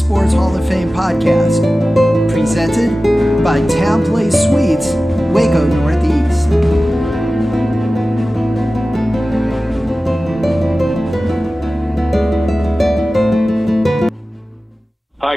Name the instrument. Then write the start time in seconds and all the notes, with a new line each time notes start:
nylon-string guitar
0.15 A2 A4
0.32 C4 E4
0.52 C4
0.72 C4 E4
1.08 C4 E4
1.26 E3 C5
1.45 C4 E4
1.63 D5
1.80 C4 E4
1.96 C4 C5
2.15 C4 E4
2.34 A2 B4
2.50 D4 E4
2.68 D4 A4
2.87 D4 E4
3.04 G#4
3.20 D4 E4
3.38 E3
3.55 D4 E4
3.69 B4
3.86 D4 E4
4.02 D4
4.18 D4 E4
4.33 A2 D5
4.52 C4 E4
4.68 C4
4.84 C4 E4
5.18 C4 E4
5.35 E3 C5
5.53 C4 E4
5.71 D3 B4
5.91 D4 F4
6.10 D4 A4
6.29 D4 F4
6.51 E3 G#4
6.70 B3 E4
6.92 B3
7.12 B3 E4
7.52 B3 E4
7.73 E4
7.95 B3 E4
8.34 B3 E4
8.56 B3
8.75 B3 E4
8.93 A2 A4
9.13 C4 E4
9.32 C4
9.50 C4 E4
9.87 C4 E4
10.05 E3 C5
10.26 C4 E4
10.43 D5
10.61 C4 E4
10.79 C4 C5
10.96 C4 E4
11.13 G#2 B4
11.29 B3 E4
11.44 B3
11.62 B3 E4
11.97 B3 E4
12.13 G#3 D5
12.32 B3 E4
12.48 E5
12.64 B3 E4
12.80 B3 D5
12.97 B3 E4
13.14 A2 C5
13.32 A3 E4
13.48 A3
13.67 A3 E4
13.85 D3 B4
14.01 A3 F4